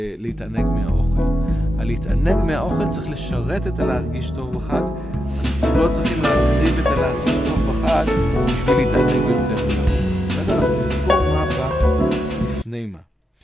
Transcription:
0.28 upright bass G#1
0.56 upright bass G1, grand piano E3 B3 C#4 G#4
0.88 upright bass E1
1.17 grand piano E3 B3 C#4 B4
1.48 upright bass G#1
2.09 upright bass F#1
2.29 grand piano F#3 A3 E4 G#4
2.49 upright bass G#1
2.59 upright bass A1
2.69 upright bass G#1, grand piano E3 B3 C#4 G#4
3.31 upright bass A#1
3.80 grand piano F#3 C#4 D#4 A4
3.92 upright bass D#2
4.42 muted upright bass stroke
4.53 upright bass G#1
4.71 grand piano F#3 C4 E4 G#4
5.14 upright bass C#2, brush sweep, kick
5.44 snare, hi-hat pedal
5.62 grand piano B3 C#4 D#4 E4 A4, snare
5.74 upright bass G#1, grand piano E4 B4, brush sweep, kick
6.04 upright bass A1, snare, hi-hat pedal
6.23 grand piano A4 D5, snare, ride
6.35 upright bass B1, grand piano D3 A3 B3 F#4, brush sweep
6.65 snare, hi-hat pedal
6.84 upright bass D2, grand piano C#5
6.96 upright bass E2, grand piano G#4 B4, brush sweep, kick
7.25 grand piano D3 G#3 B3 E4, snare, hi-hat pedal
7.36 upright bass G#2
7.45 upright bass E2, snare
7.56 upright bass A1, brush sweep, kick
7.87 snare, hi-hat pedal
8.06 grand piano C#4 A4, snare
8.17 upright bass E1, brush sweep, kick
8.34 grand piano C#3 A3 B3 F#4
8.47 snare, hi-hat pedal
8.66 grand piano F#4 B4, snare
8.77 upright bass G#1, brush sweep, kick
8.94 grand piano D3 G#3 B3 F#4 B4
9.08 snare, hi-hat pedal
9.25 grand piano C#3 G#3 B3 F4, muted upright bass stroke
9.38 upright bass C#2
9.57 snare
9.68 snare, hi-hat pedal
9.87 kick, crash
9.99 upright bass F#2, brush sweep, kick
10.29 snare, hi-hat pedal
10.48 upright bass C#3, grand piano C#3 F#3 A3 E4 A4, snare
10.59 upright bass C#2, grand piano E4 B4, brush sweep, kick
10.90 snare, hi-hat pedal
11.10 grand piano F#4 C#5
11.20 upright bass D#2, brush sweep, kick
11.50 snare, hi-hat pedal
11.71 grand piano C5
11.80 upright bass D2, grand piano B4, brush sweep, kick
11.85 grand piano F#4
11.98 grand piano D3 F#3 C4 E4
12.11 snare, hi-hat pedal
12.30 snare
12.41 upright bass C#2, brush sweep, kick

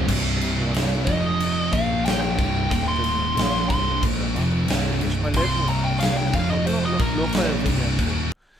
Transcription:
0.08 picked electric bass C1, distorted electric guitar C2 G2 C3, kick, crash
0.41 crash
0.74 snare, crash
1.05 picked electric bass F1, distorted electric guitar F2 C3 F3, lead electric guitar D#5, kick, crash
1.40 crash
1.72 picked electric bass A#1, distorted electric guitar A#2 F3 A#3, lead electric guitar F5, kick, crash
2.05 lead electric guitar G5, snare, crash
2.21 lead electric guitar G5
2.37 picked electric bass C1, distorted electric guitar C2 G2 C3, kick, crash
2.70 picked electric bass D#1, distorted electric guitar D#2 A#2 D#3, kick, crash
2.88 lead electric guitar C6
3.04 crash
3.36 picked electric bass A#1, distorted electric guitar A#2 F3 A#3, snare, crash
3.69 picked electric bass C1, distorted electric guitar C2 G2 C3, lead electric guitar C6, kick, crash
4.01 picked electric bass A#1, distorted electric guitar A#2 F3 A#3, kick, crash
4.36 picked electric bass F1, distorted electric guitar F2 C3 F3, crash
4.67 picked electric bass C1, distorted electric guitar C2 G2 C3, snare, crash
5.01 picked electric bass C1, distorted electric guitar C2 G2, crash
5.34 picked electric bass C1, distorted electric guitar C2 G2 C3, lead electric guitar C6, kick, crash
5.68 lead electric guitar A#5, crash
5.84 lead electric guitar G5
6.00 lead electric guitar F5, snare, crash
6.17 lead electric guitar G5
6.33 picked electric bass F1, distorted electric guitar F2 C3 F3, lead electric guitar F5, kick, crash
6.50 lead electric guitar D#5
6.67 lead electric guitar C5, crash
6.86 lead electric guitar D#5
6.99 picked electric bass A#1, distorted electric guitar A#2 F3 A#3, lead electric guitar A#4, kick, crash
7.33 snare, crash
7.66 picked electric bass C1, distorted electric guitar C2 G2 C3, kick, crash
7.99 picked electric bass D#1, distorted electric guitar D#2 A#2 D#3, kick, crash

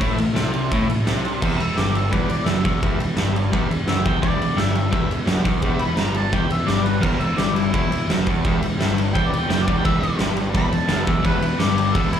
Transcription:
0.00 picked electric bass A1, overdriven electric guitar A2, transistor combo organ E4 A4 E5, kick, ride
0.16 picked electric bass A1, overdriven electric guitar A2, ride
0.33 picked electric bass C2, overdriven electric guitar C3, transistor combo organ E4 A4 E5, snare, ride
0.54 ride
0.68 picked electric bass A1, transistor combo organ E4 A4 E5, kick, ride
0.73 overdriven electric guitar A2
0.89 picked electric bass A1, overdriven electric guitar A2, ride
1.04 picked electric bass C2, transistor combo organ E4 A4 E5, snare, ride
1.08 overdriven electric guitar C3
1.25 ride
1.42 picked electric bass E1, overdriven electric guitar E2, transistor combo organ G4 B4 E5, kick, crash
1.60 picked electric bass E1, overdriven electric guitar E2, harmonica A4, ride
1.75 picked electric bass G1, overdriven electric guitar G2, transistor combo organ G4 B4 E5, harmonica G4, snare, ride
1.95 harmonica A4, ride
2.11 picked electric bass E1, overdriven electric guitar E2, transistor combo organ G4 B4 D5, harmonica B4, kick, ride
2.29 picked electric bass E1, overdriven electric guitar E2, harmonica D5, ride
2.46 picked electric bass F#1, overdriven electric guitar F#2, transistor combo organ G4 B4 E5, harmonica E5, snare, ride
2.64 picked electric bass E1, overdriven electric guitar E2, harmonica E5, kick, ride
2.82 picked electric bass E1, overdriven electric guitar E2, transistor combo organ G4 B4 E5, kick, ride
2.98 picked electric bass E1, overdriven electric guitar E2, ride
3.15 picked electric bass G1, overdriven electric guitar G2, transistor combo organ G4 B4 E5, snare, ride
3.36 ride
3.51 picked electric bass E1, overdriven electric guitar E2, transistor combo organ G4 B4 E5, kick, ride
3.70 picked electric bass E1, overdriven electric guitar E2, ride
3.87 picked electric bass F#1, overdriven electric guitar F#2, transistor combo organ G4 B4 E5, harmonica E5, snare, ride
4.06 picked electric bass E1, overdriven electric guitar E2, harmonica G5, kick, ride
4.21 picked electric bass E1, overdriven electric guitar E2, transistor combo organ G4 B4 E5, harmonica D5, kick, ride
4.39 picked electric bass E1, overdriven electric guitar E2, ride
4.56 picked electric bass G1, overdriven electric guitar G2, transistor combo organ G4 B4 E5, harmonica E5, snare, ride
4.75 ride
4.90 picked electric bass E1, overdriven electric guitar E2, transistor combo organ G4 B4 E5, harmonica E5, kick, ride
5.09 picked electric bass E1, overdriven electric guitar E2, ride
5.26 picked electric bass F#1, overdriven electric guitar F#2, transistor combo organ G4 B4 E5, snare, ride
5.44 picked electric bass E1, overdriven electric guitar E2, kick, ride
5.62 picked electric bass E1, overdriven electric guitar E2, transistor combo organ G4 B4 E5, kick, ride
5.79 picked electric bass E1, overdriven electric guitar E2, harmonica B5, ride
5.97 picked electric bass G1, overdriven electric guitar G2, transistor combo organ G4 B4 E5, harmonica A#5, snare, ride
6.15 harmonica A5, ride
6.32 picked electric bass E1, overdriven electric guitar E2, transistor combo organ G4 B4 E5, harmonica G5, kick, ride
6.49 picked electric bass E1, overdriven electric guitar E2, harmonica E5, ride
6.66 picked electric bass G1, overdriven electric guitar G2, transistor combo organ G4 B4 E5, harmonica D5, snare, ride
6.85 harmonica B4, ride
7.00 picked electric bass E1, overdriven electric guitar E2, transistor combo organ G4 B4 E5, harmonica A#4, kick, crash
7.19 picked electric bass E1, overdriven electric guitar E2, harmonica A4, ride
7.36 picked electric bass G1, overdriven electric guitar G2, harmonica G4, transistor combo organ G4 B4 E5, snare, ride
7.56 harmonica E4, ride
7.74 picked electric bass E1, overdriven electric guitar E2, harmonica E4, transistor combo organ G4 B4 E5, kick, ride
7.91 picked electric bass E1, overdriven electric guitar E2, ride
8.08 picked electric bass F#1, overdriven electric guitar F#2, transistor combo organ G4 B4 E5, snare, ride
8.26 picked electric bass E1, overdriven electric guitar E2, kick, ride
8.44 picked electric bass E1, overdriven electric guitar E2, transistor combo organ G4 B4 E5, kick, ride
8.62 picked electric bass E1, overdriven electric guitar E2, ride
8.78 picked electric bass G1, overdriven electric guitar G2, transistor combo organ G4 B4 E5, snare, ride
8.98 ride
9.12 picked electric bass E1, overdriven electric guitar E2, transistor combo organ G4 B4 E5, harmonica G5, kick, ride
9.27 harmonica D5
9.32 picked electric bass E1, overdriven electric guitar E2, ride
9.38 harmonica G5
9.47 picked electric bass F#1, overdriven electric guitar F#2, transistor combo organ G4 B4 E5, snare, ride
9.52 harmonica G5
9.63 harmonica D5
9.68 picked electric bass E1, overdriven electric guitar E2, kick, ride
9.76 harmonica G5
9.81 picked electric bass E1, overdriven electric guitar E2, transistor combo organ G4 B4 E5, harmonica E5, kick, ride
10.02 picked electric bass E1, overdriven electric guitar E2, ride
10.16 picked electric bass G1, transistor combo organ G4 B4 E5, snare, ride
10.21 overdriven electric guitar G2
10.37 ride
10.53 picked electric bass E1, overdriven electric guitar E2, transistor combo organ G4 B4 E5, harmonica B5, kick, ride
10.71 picked electric bass E1, overdriven electric guitar E2, harmonica A5, ride
10.88 picked electric bass F#1, overdriven electric guitar F#2, transistor combo organ G4 B4 E5, snare, ride
11.07 picked electric bass E1, overdriven electric guitar E2, harmonica E5, kick, ride
11.22 picked electric bass E1, overdriven electric guitar E2, transistor combo organ G4 B4 E5, harmonica B4, kick, ride
11.41 picked electric bass E1, overdriven electric guitar E2, ride
11.59 picked electric bass G1, overdriven electric guitar G2, transistor combo organ G4 B4 E5, harmonica G4, snare, ride
11.78 ride
11.93 picked electric bass E1, overdriven electric guitar E2, transistor combo organ G4 B4 E5, harmonica A4, kick, ride
12.11 picked electric bass E1, overdriven electric guitar E2, harmonica E4, ride

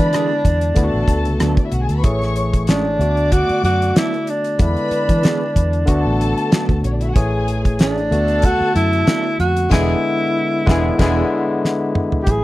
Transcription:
Already playing: tine electric piano D3 G#3 B3 E4, fingered electric bass E3, tenor saxophone D4, string section B4 B5
0.12 clean electric guitar E3 B3 D4 G#4, cross-stick, closed hi-hat
0.45 fingered electric bass E2, kick, closed hi-hat
0.61 closed hi-hat
0.74 fingered electric bass D2, tine electric piano D3 A3 B3 E4, string section A4 A5, kick, closed hi-hat
0.84 tine electric piano F#4
0.94 fingered electric bass A1
1.08 fingered electric bass D2, kick, closed hi-hat
1.25 fingered electric bass C#2, closed hi-hat
1.39 fingered electric bass D2, clean electric guitar F#3 B3 D4 A4, cross-stick, closed hi-hat
1.57 string section D4 D5, kick, closed hi-hat
1.65 string section E4 E5
1.72 fingered electric bass B1, string section F#4 F#5, closed hi-hat
1.81 string section G#4 G#5
1.89 fingered electric bass D2, string section A4 A5, closed hi-hat
1.96 string section B4 B5
2.03 fingered electric bass A1, tine electric piano E3 A3 G#4 C#5, string section C#5 C#6, kick, closed hi-hat
2.22 snare, closed hi-hat
2.36 closed hi-hat
2.53 kick, closed hi-hat
2.67 clean electric guitar G#3 C#4 E4 G#4, tenor saxophone D4, snare, closed hi-hat
2.99 fingered electric bass D2, tine electric piano D3 A3 B3 F#4, string section D5 D6, closed hi-hat
3.17 closed hi-hat
3.32 tenor saxophone F#4, kick, closed hi-hat
3.49 muted fingered electric bass stroke, closed hi-hat
3.64 fingered electric bass F#2, tenor saxophone F#4, closed hi-hat
3.82 closed hi-hat
3.95 clean electric guitar F#3 B3 D4 A4, tenor saxophone E4, snare, closed hi-hat
4.14 closed hi-hat
4.27 tenor saxophone D4, closed hi-hat
4.44 closed hi-hat
4.59 fingered electric bass E2, tine electric piano D3 G#3 B3 E4, tenor saxophone D4, string section B4 B5, kick, closed hi-hat
4.77 closed hi-hat
4.91 muted fingered electric bass stroke, closed hi-hat
5.09 fingered electric bass E3, kick, closed hi-hat
5.22 clean electric guitar E3 B3 D4 G#4, snare, closed hi-hat
5.56 fingered electric bass E2, kick, closed hi-hat
5.73 closed hi-hat
5.85 fingered electric bass D2, tine electric piano D3 A3 B3 F#4, string section A4 A5, kick, closed hi-hat
6.05 fingered electric bass A1
6.21 closed hi-hat
6.38 closed hi-hat
6.51 clean electric guitar F#3 B3 D4 A4, snare, closed hi-hat
6.69 fingered electric bass D2, kick, closed hi-hat
6.83 fingered electric bass A#1, string section C#4 C#5, closed hi-hat
6.92 string section D4 D5
7.00 string section E4 E5, closed hi-hat
7.08 string section F#4 F#5
7.15 fingered electric bass A1, tine electric piano E3 A3 G#4 C#5, string section G#4 G#5, kick, closed hi-hat
7.48 closed hi-hat
7.65 kick, closed hi-hat
7.79 clean electric guitar E3 A3 C#4 G#4, tenor saxophone D4, snare, closed hi-hat
7.98 closed hi-hat
8.11 fingered electric bass D2, tine electric piano D3 A3 B3 F#4, string section A4 A5, closed hi-hat
8.28 closed hi-hat
8.42 tenor saxophone F#4, kick, closed hi-hat
8.61 muted fingered electric bass stroke
8.75 fingered electric bass F#2, tenor saxophone E4, closed hi-hat
8.93 closed hi-hat
9.07 clean electric guitar F#3 B3 D4 A4, snare, closed hi-hat
9.40 fingered electric bass F2, tenor saxophone F#4, closed hi-hat
9.57 closed hi-hat
9.70 fingered electric bass E1, tine electric piano D3 G#3 B3 E4, clean electric guitar E3 B3 D4 G#4, tenor saxophone E4, string section G#4 G#5, kick, snare, crash
10.66 fingered electric bass E1, tine electric piano D3 G#3 B3 E4, clean electric guitar E3 B3 D4 G#4, string section G#4 G#5, kick, snare
10.98 fingered electric bass E1, tine electric piano D3 G#3 B3 E4, clean electric guitar E3 B3 D4 G#4, string section G#4 G#5, kick, snare, crash
11.65 snare
11.95 mid tom
12.12 floor tom
12.23 tine electric piano E3 F#3, tenor saxophone G4, closed hi-hat
12.27 fingered electric bass A1, tine electric piano A3 E4, tenor saxophone G#4, kick

